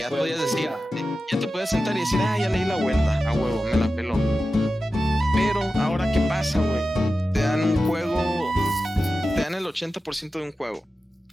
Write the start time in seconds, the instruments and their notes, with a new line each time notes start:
Already playing: violin D5
0.11 steel-string acoustic guitar C#3 E3 B3 C#4 G4, violin C#5
0.38 violin B4
0.51 steel-string acoustic guitar C#3 E3 B3 C#4 G4
0.91 steel-string acoustic guitar C#3 E3 A#3 C#4 F#4, violin A#4
1.32 steel-string acoustic guitar C#3 E3 A#3 C#4 F#4, violin C#5
1.60 violin E5
1.72 upright bass B2, steel-string acoustic guitar B2 F#3 A3 D4 F#4, violin A5
1.99 violin B5
2.11 upright bass A2, steel-string acoustic guitar B2 F#3 A3 D4 F#4
2.40 violin F#5
2.49 upright bass F#2, steel-string acoustic guitar B2, violin E5
2.53 steel-string acoustic guitar F#3 A3 D4 F#4, violin F#5
2.77 steel-string acoustic guitar A3 D4 F#4, violin E5
2.93 upright bass D2, steel-string acoustic guitar B2 F#3 A3 D4 F#4
3.21 violin D5
3.33 upright bass A1, steel-string acoustic guitar C#3 E3 A3 C#4 G4, violin C#5
3.73 upright bass E2, steel-string acoustic guitar C#3 E3 A3 C#4 G4
4.13 upright bass C#2, steel-string acoustic guitar C#3 E3 A3 C#4 G4, violin C#5
4.39 steel-string acoustic guitar A3 C#4 G4, muted upright bass stroke
4.53 upright bass A1, steel-string acoustic guitar C#3 E3 A3 C#4 G4, violin C#5
4.81 violin E5
4.92 upright bass D2, steel-string acoustic guitar D3 F#3 A3 C#4 F#4, violin A5
5.20 violin B5
5.33 upright bass A1, steel-string acoustic guitar D3 F#3 A3 C#4 F#4
5.61 violin F#5
5.74 upright bass C#2, steel-string acoustic guitar D3 F#3 A3 C#4 F#4, violin F#5
5.99 steel-string acoustic guitar A3 C#4 F#4, violin E5
6.14 upright bass D2, steel-string acoustic guitar D3 F#3 A3 C#4 F#4
6.41 violin D5
6.54 upright bass D#2, steel-string acoustic guitar B2 F#3 A3 D#4 F#4, violin D#5
6.95 upright bass F#2, steel-string acoustic guitar B2 F#3 A3 D#4 F#4
7.35 upright bass A2, steel-string acoustic guitar B2 F#3 A3 D#4 F#4, violin D#5
7.61 steel-string acoustic guitar A3 D#4 F#4
7.75 upright bass F#2, steel-string acoustic guitar B2 F#3 A3 D#4 F#4, violin B4
8.03 violin D#5
8.15 upright bass E2, steel-string acoustic guitar E3 B3 D4 G4, violin A5
8.43 violin B5
8.55 upright bass G2, steel-string acoustic guitar E3 B3 D4 G4
8.85 violin F#5
8.96 upright bass F#2, steel-string acoustic guitar E3 B3 D4 G4, violin F#5
9.22 steel-string acoustic guitar B3 D4 G4, violin E5
9.36 upright bass E2, steel-string acoustic guitar E3 B3 D4 G4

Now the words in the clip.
Ya, podías decir, ya. Ya. te podías sentar y decir, ah, ya leí la vuelta, a huevo, me la peló. Pero ahora, ¿qué pasa, güey? Te dan un juego te dan el 80% de un juego